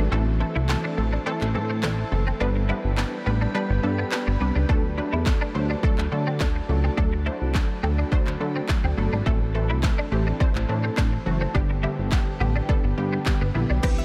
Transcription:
Already playing: A4
0.11 A1 E3 A3 C4 E4 A4 C5 A5
0.40 E3 A3 C4 A4, muted clean electric guitar stroke
0.56 C2 E4
0.69 E3 A3 C4 A4, snare, clap
0.84 D4
0.97 A1 E3 A3 C4 A4, muted clean electric guitar stroke
1.13 D4
1.26 E3 A3 C4 D4 A4
1.41 A1, clap
1.55 A2 E3 A3 C4 A4, muted clean electric guitar stroke
1.70 C4
1.83 A1 E3 A3 C4 D4 A4, snare, clap
1.98 muted clean electric guitar stroke
2.11 F#1 E3 A3 C4 A4
2.27 C4
2.40 G1 G3 B3 D4 G4 B4 D5 B5
2.56 muted clean electric guitar stroke
2.69 G3 B3 D4 E4 B4
2.84 G1
2.97 G3 B3 D4 B4, muted clean electric guitar stroke, snare, clap
3.26 A1 G3 B3 D4 B4
3.41 D4
3.54 G3 B3 D4 B4
3.70 G1, muted clean electric guitar stroke
3.83 G2 G3 B3 D4 A4
3.98 B3
4.12 G3 B3 D4 B4, snare, clap
4.27 G1 B3
4.40 C2 G3 B3 D4 B4, muted clean electric guitar stroke
4.56 C#2 D4
4.69 D2 F#3 A3 D4 F#4 A4 A5, kick
4.97 F#3 A3 D4 B4, muted clean electric guitar stroke
5.13 E2 E4
5.26 F#3 A3 D4 A4, kick, snare, clap
5.41 D4
5.55 D2 F#3 A3 D4 C5, muted clean electric guitar stroke
5.70 D4
5.83 F#3 A3 D4 A4, kick
5.98 D2, clap
6.12 D3 F#3 A3 D4 A4, muted clean electric guitar stroke
6.27 C4
6.40 D2 F#3 A3 D4 A4, kick, snare, clap
6.56 muted clean electric guitar stroke
6.69 C#2 F#3 A3 D4 A4
6.84 C4
6.97 D2 F#3 A3 D4 A4 B5, kick
7.13 muted clean electric guitar stroke
7.26 F#3 A3 D4 E4 C5
7.41 C2
7.54 F#3 A3 D4 A4, muted clean electric guitar stroke, kick, snare, clap
7.83 D2 F#3 A3 C4 D4 A4
7.98 D4
8.12 F#3 A3 D4 C5, kick
8.27 D2, muted clean electric guitar stroke, clap
8.40 D3 F#3 A3 D4 A4
8.56 C4
8.69 F#3 A3 D4 A4, kick, snare, clap
8.84 D2 C4
8.97 G1 F#3 A3 D4 A4, muted clean electric guitar stroke
9.13 G#1 D4
9.26 A1 E3 A3 C4 E4 A4 C5 A5, kick
9.54 E3 A3 C4 A4, muted clean electric guitar stroke
9.70 C2 E4
9.83 E3 A3 C4 A4, kick, snare, clap
9.98 D4
10.12 A1 E3 A3 C4 G4, muted clean electric guitar stroke
10.27 D4
10.40 E3 A3 C4 D4 C5, kick
10.55 A1, clap
10.69 A2 E3 A3 C4 D4, muted clean electric guitar stroke
10.84 C4
10.97 A1 E3 A3 C4 D4 A4, kick, snare, clap
11.12 muted clean electric guitar stroke
11.26 F#1 E3 A3 C4 F#4
11.41 C4
11.54 G1 D3 G3 B3 D4 G4 B4 G5, kick
11.70 muted clean electric guitar stroke
11.83 D3 G3 B3 E4 G4
11.98 G1
12.11 D3 G3 B3 G4, muted clean electric guitar stroke, kick, snare, clap
12.40 A1 D3 G3 B3 G4
12.56 D4
12.69 D3 G3 B3 D4 A4, kick
12.84 G1, muted clean electric guitar stroke
12.97 G2 D3 G3 B3 G4
13.13 B3
13.26 D3 G3 B3 G4, kick, snare, clap
13.41 G1 B3
13.54 A#1 D3 G3 B3 E4, muted clean electric guitar stroke
13.70 B1 D4
13.83 C2 E3 B3 C4 E4 G4 B4 C5 G5, kick, crash, shaker
13.98 E5, shaker

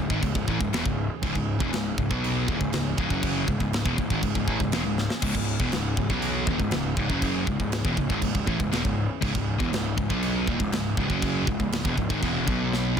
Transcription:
Already playing: E3 C#4 G#4
0.10 G#1 G#2 D#3, kick
0.22 C#1 C#2 G#2, kick, china
0.35 C#1 C#2 G#2, kick
0.47 A1 A2 E3, kick
0.60 C#1 C#2 G#2, kick
0.73 E1 E2 B2, snare, china
0.86 C#1 C#2 G#2, kick
1.22 C#1 C#2 G#2, kick, china
1.35 C#1 C#2 G#2, kick
1.59 E1 E2 B2, kick
1.73 C#1 C#2 G#2, snare, china
1.98 C#1 C#2 G#2, kick
2.10 B1 B2 F#3 B3, kick
2.24 china
2.47 D#1 D#2 A#2, kick
2.60 C#1 C#2 G#2, kick
2.73 C#1 C#2 G#2, snare, china
2.97 C#1 C#2 G#2, kick
3.09 F#1 F#2 C#3 F#3, kick
3.23 kick, china
3.47 C#1 C#2 G#2, kick
3.60 C#1 C#2 G#2, kick
3.73 snare, china
3.85 E1 E2 B2, kick
3.98 C#1 C#2 G#2, kick
4.10 G#1 G#2 D#3, kick
4.23 C#1 C#2 G#2, kick, china
4.35 C#1 C#2 G#2, kick
4.48 A1 A2 E3, kick
4.60 C#1 C#2 G#2, kick
4.72 E1 E2 B2, snare, china
4.85 C#1 C#2 G#2
4.98 snare
5.10 snare
5.22 C#1 C#2 G#2, kick, crash, china
5.35 C#1 C#2 G#2, kick
5.60 E1 E2 B2, kick
5.72 C#1 C#2 G#2, snare, china
5.97 C#1 C#2 G#2, kick
6.10 B1 B2 F#3 B3, kick
6.22 china
6.47 D#1 D#2 A#2, kick
6.60 C#1 C#2 G#2, kick
6.71 C#1 C#2 G#2, snare, china
6.97 C#1 C#2 G#2, kick
7.10 F#1 F#2 C#3 F#3, kick
7.22 kick, china
7.47 C#1 C#2 G#2, kick
7.60 C#1 C#2 G#2, kick
7.72 snare, china
7.85 E1 E2 B2, kick
7.97 C#1 C#2 G#2, kick
8.10 G#1 G#2 D#3, kick
8.22 C#1 C#2 G#2, kick, china
8.35 C#1 C#2 G#2, kick
8.47 A1 A2 E3, kick
8.59 C#1 C#2 G#2, kick
8.72 E1 E2 B2, snare, china
8.85 C#1 C#2 G#2, kick
9.22 C#1 C#2 G#2, kick, china
9.34 C#1 C#2 G#2, kick
9.60 E1 E2 B2, kick
9.72 C#1 C#2 G#2, snare, china
9.97 C#1 C#2 G#2, kick
10.10 B1 B2 F#3 B3, kick
10.23 china
10.47 D#1 D#2 A#2, kick
10.60 C#1 C#2 G#2, kick
10.72 C#1 C#2 G#2, snare, china
10.97 C#1 C#2 G#2, kick
11.10 F#1 F#2 C#3 F#3, kick
11.22 kick, china
11.47 C#1 C#2 G#2, kick
11.60 C#1 C#2 G#2, kick
11.72 snare, china
11.84 E1 E2 B2, kick
11.97 C#1 C#2 G#2, kick
12.09 G#1 G#2 D#3, kick
12.22 E1 E2 B2 E3, kick, china
12.47 B1 B2 F#3 B3 B4, kick
12.73 snare

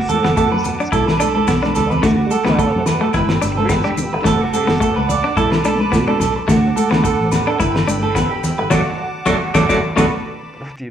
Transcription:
Already playing: F#5 A5 D6
0.09 A4, high conga, low conga, maracas
0.24 F#1 B3, snare
0.37 A3 A4, kick, low conga, maracas
0.52 F#2 B4
0.64 muted clean electric guitar stroke, low conga, maracas
0.80 D4, maracas
0.92 B1 E4 A4 B5 D6, kick, high conga, maracas
1.07 B4, snare
1.20 D4 A4, high conga, maracas
1.35 A4, high conga
1.47 B1 B3, kick, snare, high conga, maracas
1.62 D4 B4, snare, high conga
1.75 C#2 A4, snare, low conga, maracas
1.90 B4, low conga, maracas
2.03 D2 A3 F#4 F#5, kick, snare, maracas
2.31 A4, high conga, maracas
2.45 D2 B3 B4, snare
2.59 A3 A4, kick, maracas
2.75 F#2
2.86 B4, snare, low conga, maracas
3.01 A3 A4
3.13 G1 E4 B4 G5 B5 E6, kick, snare, high conga, maracas
3.29 B4, snare
3.42 G1 D4, high conga, maracas
3.57 A4, high conga
3.69 B3 B4, kick, snare, maracas
3.84 E1 D4 G4, high conga
3.98 low conga, maracas
4.13 G1 B4
4.24 F#1 A3 A4 F#5 A5 D6, kick, snare, maracas
4.41 F#4
4.54 A4, high conga, maracas
4.67 F#1 B3, snare
4.80 A3 A4, kick, maracas
4.96 C#2 B4
5.09 D5, low conga, maracas
5.24 D4
5.37 B1 E4 A4 B5 D6, kick, snare, high conga, maracas
5.52 B4, snare
5.64 D4 A4, high conga, maracas
5.79 B4, high conga
5.92 B2 B3, kick, snare, maracas
6.07 D4 A4, high conga
6.20 B1 A4, snare, low conga, maracas
6.36 muted clean electric guitar stroke
6.48 D2 A3 F#4 F#5, kick, snare, maracas
6.76 A4, high conga, maracas
6.91 D2 B3 B4, snare
7.04 A4, muted clean electric guitar stroke, kick, maracas
7.19 A1
7.32 B4, snare, low conga, maracas
7.47 D4 A4
7.59 G1 E4 B4 G5 B5 E6, kick, high conga, maracas
7.75 B4, snare
7.88 G1 D4, high conga, maracas
8.03 A4, high conga
8.15 B3 B4, kick, snare, maracas
8.31 E1 G4
8.44 snare, low conga, maracas
8.58 G1 B4
8.70 F#1 F#3 A3 D4 F#4 A4 D5 F#5 A5 D6, kick, snare, low conga, maracas
9.26 F#1 F#3 A3 D4 F#4 A4 D5, kick, snare, low conga, maracas
9.54 F#1 F#3 A3 D4 F#4 A4 D5, kick, snare, low conga, maracas
9.69 F#1 F#3 A3 D4 F#4 A4 D5, kick, snare, low conga, maracas
9.81 B5
9.96 B1 A3 B3 D4 F#4 A4 B4, kick, snare, low conga, maracas

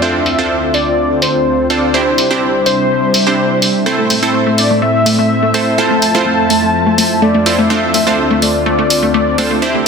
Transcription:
0.02 D2 D3 C4 D4 F4 A4 C5 E5
0.26 open hi-hat
0.39 C4 D4 F4 A4 C5
0.74 D5, open hi-hat
1.22 C5, open hi-hat
1.70 C4 D4 F4 A4 C5 D5, open hi-hat
1.94 C3 G3 C4 D4 E4 G4 C5 E5
2.18 open hi-hat
2.31 C4 D4 E4 G4 C5
2.66 C5, open hi-hat
3.14 open hi-hat
3.27 C4 D4 E4 G4 C5
3.62 open hi-hat
3.86 A2 A3 C4 E4 A4 C5
3.99 A3
4.10 A3, open hi-hat
4.23 A3 C4 E4 A4 C5
4.34 A3
4.47 A3
4.58 D5, open hi-hat
4.71 A3
4.82 A3 E5
5.06 A3, open hi-hat
5.19 A3 E5
5.43 A3
5.54 A3 C4 E4 A4 C5, open hi-hat
5.78 F2 F3 A3 C4 E4 F4 A4 C5 A5
5.91 A3
6.02 A5, open hi-hat
6.15 A3 C4 E4 F4 A4 C5
6.26 A3
6.50 A3, open hi-hat
6.63 A3
6.87 A3
6.98 A3, open hi-hat
7.22 A3 D5
7.35 A3
7.46 C4 E4 F4 A4 C5, open hi-hat
7.59 A3
7.70 D2 D3 A3 C4 D4 F4 A4 C5 E5
7.94 A3, open hi-hat
8.07 A3 C4 D4 F4 A4 C5
8.31 A3
8.42 A3 D5, open hi-hat
8.66 A3 D5
8.79 A3
8.90 open hi-hat
9.03 A3
9.14 A3 D5
9.38 A3 C4 D4 F4 A4 C5, open hi-hat
9.51 A3
9.62 C2 C3 C4 D4 E4 G4 C5 E5
9.75 A3

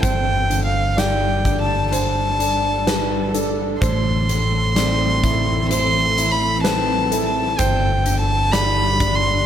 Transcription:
Already playing: A4
0.02 G1 G2 G3 D4 C5 G5, kick, closed hi-hat
0.50 D3, closed hi-hat
0.66 F5
0.97 G3 D5 G5, snare, closed hi-hat
1.45 D4, kick, closed hi-hat
1.61 A5
1.92 D3 C5 A5, closed hi-hat
2.39 D4, closed hi-hat
2.87 G3 B4, snare, closed hi-hat
3.34 D4 A4, closed hi-hat
3.81 A1 A2 E3 C4 C5 C6, kick, closed hi-hat
4.29 A3, closed hi-hat
4.76 C4 D5, snare, closed hi-hat
5.24 E4, kick, closed hi-hat
5.69 A3 C5 C6, closed hi-hat
6.18 E4, closed hi-hat
6.31 B5
6.63 C4 B4 A5, snare, closed hi-hat
7.12 E4 A4, closed hi-hat
7.26 A5
7.58 G1 G2 G3 D4 C5 G5, kick, closed hi-hat
8.06 D3, closed hi-hat
8.20 A5
8.52 G3 D5 B5, snare, closed hi-hat
9.00 D4, kick, closed hi-hat
9.15 C6

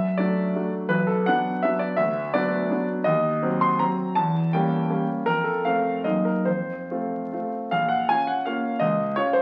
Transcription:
Already playing: F#2 E5
0.18 F#3 A3 D4 D5
0.55 F#3 A3 D4
0.89 B1 B4
1.07 A4
1.26 F#3 B3 D4 F#5
1.63 F#3 B3 D4 E5
1.79 D5
1.96 D2 E5
2.34 F#3 B3 D4 D5
2.70 F#3 B3 D4
3.04 D#2 D#5
3.43 F#3 C4
3.61 C6
3.79 F#3 C4 A#5
4.15 E2 A5
4.53 G3 A#3 C#4 G5
4.90 G3 A#3 C#4
5.26 F2 A#4
5.44 A4
5.65 A3 C4 F5
6.04 F#2 A#3 D#4 D#5
6.25 A#4
6.45 F2 C5
6.91 A3 C4 F4
7.33 A3 C4 F4
7.71 A#1 F5
7.89 F#5
8.09 C#4 F4 G#5
8.27 F#5
8.45 A#3 C#4 F4 F5
8.80 C#2 D#5
9.16 C#4 F4 C#5
9.33 C5

